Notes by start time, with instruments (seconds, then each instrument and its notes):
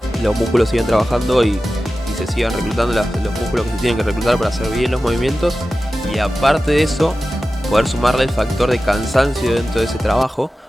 Already playing: analog synth pad G3 A3 C4, downlifter
0.03 analog synth bass A1, synth arpeggio sound C4, closed hi-hat, tambourine
0.14 synth arpeggio sound A3, supersaw synth E5 G5, kick, snare, closed hi-hat, tambourine
0.25 synth arpeggio sound E4, closed hi-hat, tambourine
0.36 analog synth bass A1, synth arpeggio sound A3, open hi-hat, tambourine
0.46 analog synth bass E2, synth arpeggio sound A3, closed hi-hat, tambourine
0.57 synth arpeggio sound E3, supersaw synth C5 E5, kick, closed hi-hat, tambourine
0.68 synth arpeggio sound A3, closed hi-hat, tambourine
0.78 analog synth bass A1, synth arpeggio sound D4, supersaw synth A4 F5, open hi-hat, tambourine
0.89 analog synth bass A1, synth arpeggio sound A3, closed hi-hat, tambourine, high conga
1.00 synth arpeggio sound E4, supersaw synth B4 D5, kick, snare, closed hi-hat, tambourine
1.11 synth arpeggio sound E4, closed hi-hat, tambourine, high conga
1.21 analog synth bass A1, synth arpeggio sound A3, open hi-hat, tambourine
1.32 analog synth bass A1, synth arpeggio sound A3, closed hi-hat, tambourine
1.43 synth arpeggio sound A4, supersaw synth B4 D5, kick, closed hi-hat, tambourine
1.53 synth arpeggio sound A3, closed hi-hat, tambourine
1.64 analog synth bass A2, synth arpeggio sound A3, kick, open hi-hat, tambourine, high conga
1.75 analog synth bass A1, synth arpeggio sound A3, closed hi-hat, tambourine
1.85 synth arpeggio sound E4, supersaw synth C5 E5, kick, snare, closed hi-hat, tambourine
1.96 synth arpeggio sound E4, closed hi-hat, tambourine
2.07 analog synth bass A1, synth arpeggio sound A3, open hi-hat, tambourine
2.18 analog synth bass E2, synth arpeggio sound A3, closed hi-hat, tambourine
2.28 synth arpeggio sound F3, analog synth pad F3 C4, supersaw synth F5 A5, kick, closed hi-hat, tambourine
2.39 synth arpeggio sound F3, closed hi-hat, tambourine
2.50 analog synth bass F1, synth arpeggio sound B3, supersaw synth G5 B5, open hi-hat, tambourine
2.60 analog synth bass F1, synth arpeggio sound A3, closed hi-hat, tambourine, high conga
2.71 synth arpeggio sound F3, supersaw synth E5 G5, kick, snare, closed hi-hat, tambourine
2.82 synth arpeggio sound C4, closed hi-hat, tambourine, high conga
2.93 analog synth bass F1, synth arpeggio sound F3, open hi-hat, tambourine
3.03 analog synth bass F1, synth arpeggio sound F3, closed hi-hat, tambourine
3.14 synth arpeggio sound F3, supersaw synth E5 G5, kick, closed hi-hat, tambourine
3.25 synth arpeggio sound F3, closed hi-hat, tambourine, high conga
3.35 analog synth bass F2, synth arpeggio sound B3, kick, open hi-hat, tambourine
3.46 analog synth bass F1, synth arpeggio sound A3, closed hi-hat, tambourine
3.57 synth arpeggio sound F3, supersaw synth F5 A5, kick, snare, closed hi-hat, tambourine
3.68 synth arpeggio sound C4, closed hi-hat, tambourine
3.78 analog synth bass F1, synth arpeggio sound F3, open hi-hat, tambourine
3.89 analog synth bass C2, synth arpeggio sound F3, closed hi-hat, tambourine
4.00 synth arpeggio sound C3, supersaw synth F5 A5, kick, closed hi-hat, tambourine
4.11 synth arpeggio sound F3, closed hi-hat, tambourine
4.21 analog synth bass F1, synth arpeggio sound B3, supersaw synth G5 B5, open hi-hat, tambourine
4.32 analog synth bass F1, synth arpeggio sound F3, closed hi-hat, tambourine, high conga
4.43 synth arpeggio sound C4, supersaw synth E5 G5, kick, snare, closed hi-hat, tambourine
4.53 synth arpeggio sound C4, closed hi-hat, tambourine, high conga
4.64 analog synth bass F1, synth arpeggio sound F3, open hi-hat, tambourine
4.75 analog synth bass F1, synth arpeggio sound F3, closed hi-hat, tambourine
4.85 synth arpeggio sound F4, supersaw synth A4 F5, kick, closed hi-hat, tambourine
4.96 synth arpeggio sound F3, closed hi-hat, tambourine
5.07 analog synth bass F1, synth arpeggio sound F3, kick, open hi-hat, tambourine, high conga
5.18 analog synth bass F1, synth arpeggio sound F3, closed hi-hat, tambourine
5.28 synth arpeggio sound C4, supersaw synth C5 E5, kick, snare, open hi-hat, tambourine
5.39 synth arpeggio sound C4, closed hi-hat, tambourine
5.50 analog synth bass F1, synth arpeggio sound F3, open hi-hat, tambourine
5.60 analog synth bass F2, synth arpeggio sound F3, closed hi-hat, tambourine
5.71 analog synth pad D3 G3, synth arpeggio sound G3, supersaw synth E5 G5, kick, closed hi-hat, tambourine
5.82 synth arpeggio sound G3, closed hi-hat, tambourine
5.93 analog synth bass G1, synth arpeggio sound C4, supersaw synth C5 A5, open hi-hat, tambourine
6.03 analog synth bass G1, synth arpeggio sound B3, closed hi-hat, tambourine, high conga
6.14 synth arpeggio sound G3, supersaw synth D5 F5, kick, snare, closed hi-hat, tambourine
6.25 synth arpeggio sound D4, closed hi-hat, tambourine, high conga
6.35 analog synth bass G1, synth arpeggio sound G3, open hi-hat, tambourine
6.46 analog synth bass G1, synth arpeggio sound G3, closed hi-hat, tambourine
6.57 synth arpeggio sound G3, supersaw synth D5 F5, kick, closed hi-hat, tambourine
6.68 synth arpeggio sound G3, closed hi-hat, tambourine, high conga
6.78 analog synth bass G2, synth arpeggio sound C4, kick, open hi-hat, tambourine
6.89 analog synth bass G1, synth arpeggio sound B3, closed hi-hat, tambourine
7.00 synth arpeggio sound G3, supersaw synth E5 G5, kick, snare, closed hi-hat, tambourine
7.11 synth arpeggio sound D4, closed hi-hat, tambourine
7.21 analog synth bass G1, synth arpeggio sound G3, open hi-hat, tambourine
7.32 analog synth bass D2, synth arpeggio sound G3, closed hi-hat, tambourine
7.43 synth arpeggio sound D3, supersaw synth E5 G5, kick, closed hi-hat, tambourine
7.53 synth arpeggio sound G3, closed hi-hat, tambourine
7.64 analog synth bass G1, synth arpeggio sound C4, supersaw synth C5 A5, open hi-hat, tambourine
7.75 analog synth bass G1, synth arpeggio sound G3, closed hi-hat, tambourine, high conga
7.85 synth arpeggio sound D4, supersaw synth D5 F5, kick, snare, closed hi-hat, tambourine
7.96 synth arpeggio sound D4, closed hi-hat, tambourine, high conga
8.07 analog synth bass G1, synth arpeggio sound G3, open hi-hat, tambourine
8.18 analog synth bass G1, synth arpeggio sound G3, closed hi-hat, tambourine
8.28 synth arpeggio sound G4, supersaw synth D5 F5, kick, closed hi-hat, tambourine
8.39 synth arpeggio sound G3, closed hi-hat, tambourine
8.50 analog synth bass G2, synth arpeggio sound G3, kick, open hi-hat, tambourine, high conga
8.61 analog synth bass G1, synth arpeggio sound G3, closed hi-hat, tambourine
8.71 synth arpeggio sound D4, supersaw synth E5 G5, kick, snare, closed hi-hat, tambourine
8.82 synth arpeggio sound D4, closed hi-hat, tambourine
8.93 analog synth bass G1, synth arpeggio sound G3, open hi-hat, tambourine
9.03 analog synth bass D2, synth arpeggio sound G3, closed hi-hat, tambourine
9.14 analog synth pad F3 A3 D4, synth arpeggio sound D4, supersaw synth F5 A5, kick, closed hi-hat, tambourine
9.25 synth arpeggio sound D4, closed hi-hat, tambourine
9.35 analog synth bass D2, synth arpeggio sound G4, supersaw synth D5 B5, open hi-hat, tambourine
9.46 analog synth bass D2, synth arpeggio sound F4, closed hi-hat, tambourine, high conga
9.57 synth arpeggio sound D4, supersaw synth E5 G5, kick, snare, closed hi-hat, tambourine
9.68 synth arpeggio sound A4, closed hi-hat, tambourine, high conga
9.78 analog synth bass D2, synth arpeggio sound D4, open hi-hat, tambourine
9.89 analog synth bass D2, synth arpeggio sound D4, closed hi-hat, tambourine
10.00 synth arpeggio sound D4, supersaw synth E5 G5, kick, closed hi-hat, tambourine
10.10 synth arpeggio sound D4, closed hi-hat, tambourine, high conga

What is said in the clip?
los músculos sigan trabajando y, y se sigan reclutando las- los músculos que se tienen que reclutar para hacer bien los movimientos y aparte de eso, poder sumarle el factor de cansancio dentro de ese trabajo